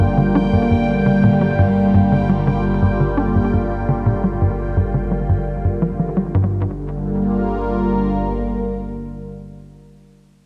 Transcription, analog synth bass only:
0.17 0.26 D3 medium
0.35 0.40 D4 medium
0.53 0.58 G2 medium
0.71 0.76 G2 medium
1.06 1.11 D3 medium
1.23 1.32 A#2 loud
1.41 1.46 G3 medium
1.59 1.67 G2 loud
1.94 2.03 G2 medium
2.12 2.17 D3 medium
2.29 2.38 G3 medium
2.47 2.52 D3 loud
2.82 2.91 G2 medium
3.00 3.08 D3 medium
3.17 3.22 D4 medium
3.35 3.40 G2 medium
3.53 3.58 G2 medium
3.89 3.93 D3 medium
4.06 4.14 A#2 medium
4.24 4.29 G3 medium
4.41 4.50 G2 medium
4.77 4.85 G2 medium
4.94 4.99 D3 medium
5.11 5.20 G3 medium
5.29 5.38 G2 medium
5.64 5.77 G2 medium
5.82 5.91 F3 medium
5.99 6.12 F3 medium
6.17 6.30 G3 medium
6.34 6.67 G2 medium

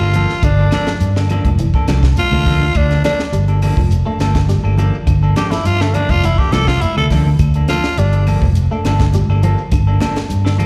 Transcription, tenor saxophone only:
0.00 0.46 F4 medium
0.44 0.73 D4 medium
0.74 1.00 D4 medium
2.19 2.79 F4 loud
2.77 3.04 D4 medium
3.05 3.22 D4 loud
5.37 5.52 G4 medium
5.51 5.68 E4 medium
5.66 5.83 F4 loud
5.82 5.96 A3 medium
5.95 6.12 D4 medium
6.10 6.27 F4 loud
6.26 6.40 E4 medium
6.38 6.54 G4 medium
6.53 6.69 A4 loud
6.68 6.83 F4 loud
6.81 6.97 E4 medium
6.98 7.06 A4 medium
7.69 8.00 F4 medium
7.99 8.28 D4 medium

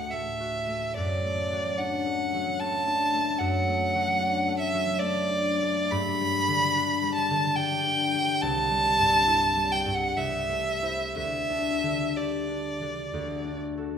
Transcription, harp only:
0.00 1.01 D2 soft
0.00 1.01 A2 soft
0.00 0.12 A3 soft
0.00 0.39 F#4 soft
0.13 0.67 A3 soft
0.40 4.30 F#4 soft
0.68 1.23 A3 soft
0.97 3.39 F#2 soft
1.24 2.04 A3 soft
1.52 2.33 F#3 soft
1.78 2.86 D4 soft
2.06 2.59 A3 soft
2.34 3.94 F#3 soft
2.61 3.13 A3 soft
2.87 4.19 D4 soft
3.14 3.66 A3 soft
3.40 5.95 F#2 soft
3.67 4.46 A3 soft
3.95 4.73 F#3 soft
4.21 5.29 D4 soft
4.48 5.00 A3 soft
4.74 5.95 F#3 soft
5.01 5.60 A3 soft
5.30 6.74 D4 soft
5.61 5.95 A3 soft
5.91 8.46 G2 medium
6.20 7.02 G3 soft
6.48 7.29 D3 soft
6.75 7.85 D4 soft
7.03 7.57 G3 soft
7.31 8.46 D3 soft
7.58 8.13 G3 soft
7.86 8.46 D4 soft
8.15 8.70 G3 soft
8.42 10.15 C2 soft
8.71 9.55 G3 soft
8.99 9.85 G2 soft
9.28 10.81 E4 soft
9.57 10.20 G3 soft
9.86 10.20 G2 soft
10.16 11.20 C2 soft
10.49 11.20 A3 soft
10.82 11.21 E4 soft
10.82 11.21 C5 soft
11.15 13.12 D2 soft
11.50 12.47 D4 soft
11.83 12.80 D3 soft
12.16 13.17 G4 soft
12.48 13.43 D4 soft
12.81 13.17 D3 soft
13.14 13.97 D2 soft
13.44 13.97 D4 soft
13.77 13.97 F#4 soft
13.77 13.97 A4 soft

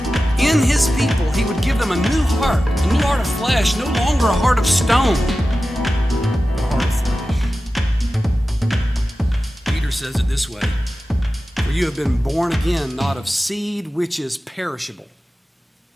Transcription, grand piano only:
0.04 0.26 C3 medium
0.04 0.26 G3 medium
0.04 0.26 A3 medium
0.04 0.26 B3 medium
0.04 0.26 E4 loud
0.38 0.61 C3 medium
0.38 0.61 G3 medium
0.38 0.61 A3 medium
0.38 0.61 B3 medium
0.38 0.61 E4 medium
0.76 0.88 C3 medium
0.76 0.88 G3 medium
0.76 0.88 A3 medium
0.76 0.88 B3 medium
0.76 0.89 E4 medium
1.00 1.21 C3 loud
1.00 1.21 G3 medium
1.00 1.21 A3 medium
1.00 1.21 B3 medium
1.00 1.22 E4 loud
1.33 1.49 C3 medium
1.33 1.49 G3 medium
1.33 1.49 A3 medium
1.33 1.49 B3 medium
1.33 1.49 F#4 medium
1.58 1.73 D3 medium
1.58 1.73 F#3 medium
1.58 1.73 A3 medium
1.58 1.73 C4 medium
1.58 1.73 E4 medium
1.94 2.16 D3 medium
1.94 2.16 F#3 medium
1.94 2.16 A3 medium
1.94 2.16 C4 medium
1.94 2.17 E4 loud
2.28 2.51 D3 medium
2.28 2.51 F#3 medium
2.28 2.51 A3 medium
2.28 2.51 C4 medium
2.28 2.51 E4 medium
2.66 2.79 D3 medium
2.66 2.79 F#3 medium
2.66 2.79 A3 medium
2.66 2.79 C4 medium
2.66 2.79 E4 loud
2.90 3.12 D3 loud
2.90 3.12 F#3 medium
2.90 3.12 A3 medium
2.90 3.12 C4 medium
2.90 3.12 E4 loud
3.24 3.39 D3 medium
3.24 3.39 F#3 medium
3.24 3.39 A3 medium
3.24 3.40 C4 medium
3.24 3.40 F#4 medium
3.48 3.63 D3 medium
3.48 3.63 F#3 medium
3.48 3.63 A3 medium
3.48 3.63 C4 medium
3.48 3.63 E4 medium
3.85 4.07 D3 medium
3.85 4.07 F#3 medium
3.85 4.07 A3 medium
3.85 4.07 C4 medium
3.85 4.07 E4 loud
4.19 4.42 D3 medium
4.19 4.42 F#3 medium
4.19 4.42 A3 medium
4.19 4.42 C4 medium
4.19 4.42 E4 loud
4.56 4.69 D3 medium
4.56 4.69 F#3 medium
4.56 4.69 A3 medium
4.56 4.69 C4 medium
4.56 4.69 E4 medium
4.80 5.02 D3 loud
4.80 5.02 F#3 medium
4.80 5.02 A3 medium
4.80 5.02 C4 medium
4.80 5.02 E4 loud
5.15 5.30 D3 medium
5.15 5.30 F#3 medium
5.15 5.30 A3 medium
5.15 5.30 C4 medium
5.15 5.30 F#4 medium
5.39 5.54 C3 medium
5.39 5.54 G3 medium
5.39 5.54 A3 medium
5.39 5.54 B3 medium
5.39 5.54 E4 medium
5.76 5.97 C3 medium
5.76 5.97 G3 medium
5.76 5.98 A3 medium
5.76 5.98 B3 medium
5.76 5.98 E4 medium
6.10 6.32 C3 medium
6.10 6.32 G3 medium
6.10 6.32 A3 medium
6.10 6.32 B3 medium
6.10 6.32 E4 medium
6.47 6.60 C3 medium
6.47 6.60 G3 medium
6.47 6.60 A3 medium
6.47 6.60 B3 medium
6.47 6.60 E4 medium
6.71 6.93 C3 medium
6.71 6.93 G3 medium
6.71 6.93 A3 medium
6.71 6.93 B3 medium
6.71 6.93 E4 loud
7.05 7.20 C3 medium
7.05 7.20 G3 medium
7.05 7.20 A3 medium
7.05 7.20 B3 medium
7.05 7.20 F#4 medium

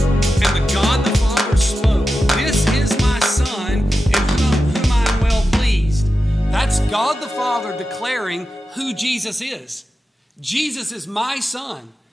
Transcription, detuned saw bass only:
0.00 0.32 F#1 loud
0.37 0.66 F#1 medium
0.69 1.02 C#2 medium
1.15 1.26 F#1 medium
1.52 1.59 F#1 loud
1.84 2.17 C#2 loud
2.22 2.51 C#2 medium
2.53 2.86 G#1 medium
2.99 3.11 C#2 medium
3.37 3.44 C#2 loud
3.68 4.02 G1 loud
4.06 4.35 G1 medium
4.38 4.71 D2 medium
4.84 5.17 G1 medium
5.22 5.50 D1 medium
5.53 6.88 G#1 medium

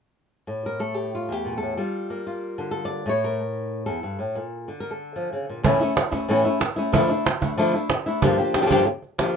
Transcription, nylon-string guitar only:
0.47 1.28 A2 medium
0.66 0.80 A#4 medium
0.79 1.75 A3 soft
0.79 0.94 A4 medium
0.94 1.14 G4 medium
1.15 1.32 F4 medium
1.29 1.77 E2 soft
1.29 1.56 G4 medium
1.45 1.61 A#2 soft
1.58 2.40 A4 medium
1.62 1.77 A2 soft
1.77 3.04 G3 medium
1.77 2.26 F4 soft
2.10 3.05 A#3 soft
2.27 3.05 F4 soft
2.58 3.04 D3 soft
2.71 2.86 A4 medium
2.85 3.09 D5 medium
3.06 3.87 A2 medium
3.06 3.39 A3 soft
3.06 4.34 E4 soft
3.06 3.25 C#5 medium
3.24 3.86 A#4 medium
3.86 4.03 E2 medium
3.86 4.56 A4 medium
4.03 4.19 G2 soft
4.19 4.35 A2 soft
4.35 4.68 A#2 medium
4.68 5.64 D3 soft
4.80 4.91 A#4 medium
4.91 5.58 A4 medium
5.16 5.32 F3 soft
5.33 5.49 C#3 soft
5.49 5.63 A#2 soft
5.63 5.79 A2 medium
5.63 5.80 E3 medium
5.63 5.80 A3 medium
5.63 5.80 C#4 medium
5.63 5.79 E4 medium
5.81 5.96 A3 soft
5.81 5.96 C#4 soft
5.81 5.96 E4 medium
5.97 muted nylon-string guitar stroke medium
6.11 6.29 A3 soft
6.11 6.28 C#4 soft
6.11 6.28 E4 soft
6.29 6.44 A2 medium
6.29 6.44 E3 medium
6.29 6.45 A3 medium
6.29 6.45 C#4 medium
6.29 6.44 E4 medium
6.45 6.60 A3 soft
6.45 6.60 C#4 soft
6.45 6.60 E4 medium
6.60 muted nylon-string guitar stroke medium
6.76 6.92 A3 soft
6.76 6.93 C#4 soft
6.76 6.92 E4 medium
6.92 7.08 D3 medium
6.92 7.09 F3 medium
6.92 7.09 A3 medium
6.92 7.09 D4 medium
6.92 7.08 E4 medium
7.10 7.26 A3 soft
7.10 7.25 D4 soft
7.10 7.25 E4 medium
7.26 muted nylon-string guitar stroke medium
7.41 7.57 A3 soft
7.41 7.57 D4 soft
7.41 7.57 E4 medium
7.58 7.73 D3 medium
7.58 7.73 F3 medium
7.58 7.73 A3 medium
7.58 7.74 D4 medium
7.58 7.72 E4 medium
7.74 7.89 A3 soft
7.74 7.90 D4 soft
7.74 7.89 E4 medium
7.90 muted nylon-string guitar stroke medium
8.06 8.22 A3 soft
8.06 8.22 D4 soft
8.06 8.22 E4 medium
8.22 8.37 G2 medium
8.22 8.38 D3 medium
8.22 8.38 F3 medium
8.22 8.38 A#3 medium
8.22 8.37 D4 medium
8.22 8.37 G4 medium
8.38 8.54 F3 soft
8.38 8.54 A#3 soft
8.38 8.54 D4 medium
8.38 8.54 G4 medium
8.55 8.61 F3 soft
8.55 8.61 A#3 soft
8.55 8.61 D4 medium
8.55 8.62 G4 medium
8.61 8.65 D3 soft
8.61 8.65 F3 medium
8.61 8.66 A#3 medium
8.61 8.66 D4 soft
8.61 8.66 G4 medium
8.66 8.70 D3 medium
8.66 8.69 F3 medium
8.66 8.70 A#3 medium
8.66 8.70 D4 medium
8.66 8.71 G4 medium
8.70 8.85 G2 medium
8.70 8.85 D3 medium
8.70 8.85 F3 medium
8.70 8.86 A#3 medium
8.70 8.86 D4 medium
8.70 8.86 G4 medium
8.86 muted nylon-string guitar stroke medium
9.18 9.37 F3 medium
9.18 9.37 A#3 medium
9.18 9.37 D4 medium
9.18 9.37 G4 medium

